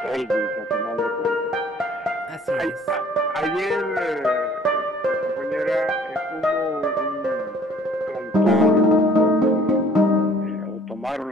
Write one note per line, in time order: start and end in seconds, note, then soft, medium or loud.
0.00 0.32 F5 medium
0.30 0.72 C5 medium
0.71 0.99 D5 medium
0.98 1.24 A#4 medium
1.25 1.53 A#4 medium
1.53 1.81 G5 medium
1.80 2.05 F5 medium
2.06 2.49 F5 medium
2.48 2.90 C5 medium
2.88 3.15 D5 medium
3.16 3.28 D5 medium
3.43 3.68 G5 medium
3.70 3.98 A#4 medium
3.97 4.09 F5 medium
4.25 4.63 D#5 medium
4.65 5.07 D5 medium
5.04 5.13 C5 medium
5.14 5.22 C5 medium
5.23 5.28 C5 medium
5.29 5.35 C5 soft
5.37 5.42 C5 medium
5.43 5.51 C5 soft
5.52 5.58 C5 medium
5.59 5.66 C5 medium
5.68 5.73 C5 medium
5.74 5.82 C5 medium
5.89 6.16 G5 medium
6.16 6.44 F5 medium
6.43 6.85 D#5 medium
6.83 6.96 D5 medium
6.97 7.09 D5 medium
7.24 7.30 C5 medium
7.32 7.38 C5 soft
7.40 7.46 C5 soft
7.47 7.54 C5 soft
7.55 7.61 C5 soft
7.62 7.69 C5 soft
7.70 7.77 C5 medium
7.78 7.84 C5 soft
7.85 7.92 C5 medium
7.94 7.99 C5 soft
8.01 8.06 C5 medium
8.08 8.14 C5 soft
8.15 8.21 C5 medium
8.34 8.46 G3 medium
8.34 8.48 D#4 medium
8.46 8.59 A3 medium
8.46 8.60 F4 medium
8.61 8.67 A3 medium
8.61 8.67 D#4 loud
8.69 8.76 D#4 medium
8.77 8.82 D#4 medium
8.84 8.90 D#4 medium
8.91 8.98 D#4 medium
8.99 9.06 D#4 medium
9.16 9.40 A3 medium
9.16 9.42 D#4 medium
9.42 9.68 C4 medium
9.42 9.67 D#4 medium
9.69 9.81 C4 medium
9.69 9.81 D#4 medium
9.95 10.46 G3 medium
9.95 10.46 D#4 medium